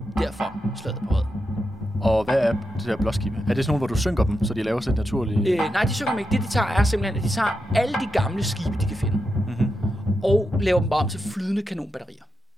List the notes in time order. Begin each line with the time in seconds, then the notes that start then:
0.07 taiko high
0.16 taiko rim, taiko, taiko high
0.40 taiko rim, taiko high
0.54 taiko high
0.64 taiko mid, taiko high
0.87 taiko mid, taiko high
1.02 taiko high
1.10 taiko, taiko low-mid, taiko high
1.34 taiko low-mid, taiko high
1.48 taiko low-mid, taiko high
1.57 taiko low-mid, taiko high
1.81 taiko low-mid, taiko high
1.95 taiko low-mid, taiko high
2.04 taiko, taiko low-mid, taiko high
2.28 taiko rim, taiko high
2.43 taiko high
2.52 taiko low-mid, taiko high
2.76 taiko low-mid, taiko high
2.90 taiko high
2.99 taiko, taiko low-mid, taiko mid, taiko high
3.14 taiko low-mid, taiko mid
3.23 taiko low-mid, taiko mid, taiko high
3.37 taiko low-mid, taiko mid, taiko high
3.47 taiko low-mid, taiko mid, taiko high
3.61 taiko low-mid, taiko mid
3.70 taiko low-mid, taiko mid, taiko high
3.84 taiko high
3.94 taiko, taiko low-mid, taiko mid, taiko high
4.18 taiko, taiko low-mid, taiko mid, taiko high
4.32 taiko high
4.42 taiko low-mid, taiko mid, taiko high
4.65 taiko high
4.80 taiko high
4.89 taiko, taiko low-mid, taiko mid, taiko high
5.12 taiko low-mid, taiko mid, taiko high
5.26 taiko low-mid, taiko mid, taiko high
5.35 taiko low-mid, taiko mid, taiko high
5.50 taiko high
5.59 taiko rim, taiko high
5.74 taiko high
5.83 taiko low-mid, taiko mid, taiko high
5.99 taiko high
6.07 taiko rim, taiko high
6.22 taiko high
6.31 taiko low-mid, taiko mid, taiko high
6.46 taiko high
6.54 taiko low-mid, taiko mid, taiko high
6.69 taiko high
6.77 taiko, taiko low-mid, taiko mid, taiko high
7.01 taiko low-mid, taiko mid, taiko high
7.15 taiko low-mid, taiko mid, taiko high
7.24 taiko low-mid, taiko mid, taiko high
7.39 taiko high
7.47 taiko rim
7.63 taiko high
7.71 taiko low-mid, taiko mid, taiko high
7.86 taiko high
7.94 taiko rim, taiko high
8.10 taiko high
8.18 taiko low-mid, taiko mid, taiko high
8.34 taiko high
8.41 taiko low-mid, taiko mid
8.57 taiko high
8.65 taiko, taiko high
8.79 taiko low-mid, taiko mid
8.90 taiko high
9.03 taiko low-mid, taiko mid, taiko high
9.12 taiko low-mid, taiko mid, taiko high
9.26 taiko low-mid, taiko mid
9.35 taiko low-mid, taiko mid, taiko high
9.52 taiko high
9.59 taiko low-mid, taiko mid, taiko high
9.83 taiko low-mid, taiko mid, taiko high
9.98 taiko high
10.06 taiko low-mid, taiko mid, taiko high
10.21 taiko high
10.29 taiko low-mid, taiko mid, taiko high
10.45 taiko high
10.52 taiko, taiko low-mid, taiko mid, taiko high
10.76 taiko low-mid, taiko mid, taiko high
10.91 taiko high
11.00 taiko low-mid, taiko mid, taiko high
11.16 taiko high
11.25 taiko high